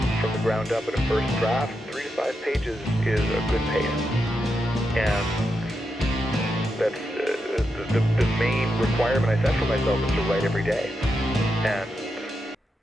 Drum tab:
CC |----------------|----------------|x---------------|----------------|
RD |x-x-x-x-x-x-x-x-|x-x-x-x---------|--x-x-x-x-x-x-x-|x-x-x-x-x-x-x-x-|
SD |--------o-------|-------ooo--o-o-|--------o-------|--------o-------|
T2 |----------------|-----------o----|----------------|----------------|
FT |----------------|---------------o|----------------|----------------|
BD |o-----o---------|o---o-o---------|o-----o---------|o---o---o---o---|

CC |----------------|
RD |x-x-x-x-x-x-x-x-|
SD |--------o-------|
T2 |----------------|
FT |----------------|
BD |o-----o---------|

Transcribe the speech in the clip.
from the ground up in a first draft, three to five pages is a good pace. And that's uh, the, the main requirement I set for myself is to write every day. And